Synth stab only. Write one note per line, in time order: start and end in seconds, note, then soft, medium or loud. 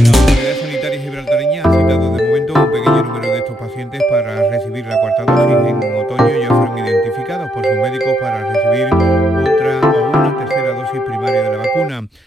0.14 0.33 C4 medium
0.14 0.33 D4 medium
0.14 0.33 G4 loud
1.64 2.17 F2 medium
1.64 2.17 A3 medium
1.64 2.17 E4 medium
1.64 2.17 G4 medium
2.55 2.63 D3 medium
2.55 2.64 C4 medium
2.55 2.64 E4 medium
2.55 2.64 F4 medium
2.55 2.64 G4 medium
2.55 2.64 A4 medium
2.86 3.00 D3 medium
2.86 3.00 C4 medium
2.86 3.00 E4 medium
2.86 3.00 F4 medium
2.86 3.00 G4 medium
2.86 3.00 A4 medium
5.28 5.81 C3 medium
5.28 5.81 A#3 medium
5.28 5.81 D4 medium
5.28 5.81 F4 medium
5.28 5.81 G4 medium
5.28 5.81 A4 medium
6.19 6.27 A#2 medium
6.19 6.27 C4 medium
6.19 6.27 D4 medium
6.19 6.27 F4 medium
6.19 6.27 G4 medium
6.50 6.64 A#2 medium
6.50 6.64 C4 medium
6.50 6.64 D4 medium
6.50 6.64 F4 medium
6.50 6.64 G4 medium
8.92 9.45 F2 medium
8.92 9.45 A3 medium
8.92 9.45 E4 medium
8.92 9.45 G4 medium
9.82 9.91 D3 medium
9.82 9.91 C4 medium
9.82 9.91 E4 medium
9.82 9.91 F4 medium
9.82 9.91 G4 medium
9.82 9.91 A4 medium
10.14 10.28 D3 medium
10.14 10.28 C4 medium
10.14 10.28 E4 medium
10.14 10.28 F4 medium
10.14 10.28 G4 medium
10.14 10.28 A4 medium